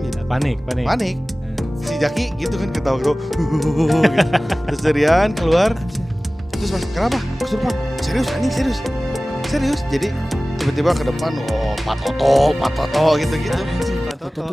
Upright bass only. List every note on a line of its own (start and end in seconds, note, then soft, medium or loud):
0.00 0.10 F1 medium
0.13 0.37 F1 medium
0.42 0.66 F1 medium
0.71 0.95 F1 medium
1.00 1.24 F1 medium
1.29 1.53 F1 medium
1.58 2.06 A#1 medium
2.31 2.43 A#1 medium
2.46 2.70 A#1 medium
2.75 2.99 A#1 medium
3.04 3.28 A#1 medium
3.33 3.57 A#1 medium
3.62 3.86 A#1 medium
3.91 4.15 A1 medium
4.20 4.44 A#1 loud
4.64 4.76 A#1 medium
4.79 5.03 A#1 medium
5.08 5.32 A#1 medium
5.38 5.61 A#1 medium
5.66 5.90 A#1 medium
5.95 6.19 A#1 medium
6.24 6.48 G1 medium
6.54 6.78 F1 loud
6.97 7.09 F1 medium
7.12 7.36 F1 medium
7.41 7.65 F1 medium
7.70 7.94 F1 medium
7.99 8.23 F1 medium
8.28 8.52 F1 medium
8.57 8.81 G1 medium
8.86 9.10 F1 loud
9.30 9.42 F1 medium
9.44 9.68 F1 medium
9.74 9.98 F1 medium
10.02 10.27 F1 medium
10.32 10.56 F1 medium
10.61 10.85 F1 loud
10.90 11.38 A#1 medium
11.63 11.75 A#1 medium
11.77 12.01 A#1 medium
12.07 12.31 A#1 medium
12.36 12.60 A#1 medium
12.65 12.89 A#1 medium
12.94 13.18 A#1 medium
13.23 13.47 A1 loud
13.52 13.76 A#1 loud
13.96 14.08 A#1 medium